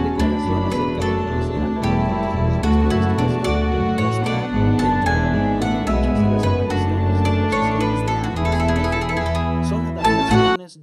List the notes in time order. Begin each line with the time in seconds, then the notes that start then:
Already playing: E2 F#3 C#4 F#4 A5
0.18 D2 D4 B5
0.46 F#1 F#2
0.72 E1 E2 B4
1.00 F#1 F#2 A3 D4 F#4 A4 A5
1.27 E1 E2
1.54 D2
1.82 E1 E2 G3 A3 C#4 E4 G4 A5
2.09 F#1 F#2
2.35 E1 E2
2.63 D2 A3 D4 F#4 A5
2.90 F#1 F#2 E4
3.17 E1 E2 D4
3.44 D2 A3 D4 F#4 D5 F#5
3.72 F#1 F#2
3.98 A1 A2 C#5
4.26 B1 B2 B3 D4 F#4 D5
4.53 G#1 G#2
4.79 F#1 F#2 A5
5.06 E1 E2 B3 E5 G#5
5.34 G#1 G#2
5.61 A1 A2 F#5
5.87 B1 B2 G#3 B3 E4 E5 G#5
6.14 G#1 G#2
6.42 F#1 F#2 B4
6.70 F#1 F#2 A3 D4 F#4 A5
7.25 D5
7.52 A1 A2 A3 D4 C#5
7.81 B4
8.08 A4
8.24 F#4
8.36 E1 E2 B3 E4 G#4 E5
8.45 A4
8.52 G#4
8.60 A4
8.68 G#4
8.76 A4
8.84 G#4
8.92 A4
9.01 G#4
9.09 A4
9.17 E2 E3 B3 G#4
9.21 E3 E4
9.26 A4
9.35 G#4
10.02 A1 A2 E4 A4 A5
10.17 A3 C#4
10.30 A1 A2 C#4 E4 F#4 F#5
10.44 C#4 A4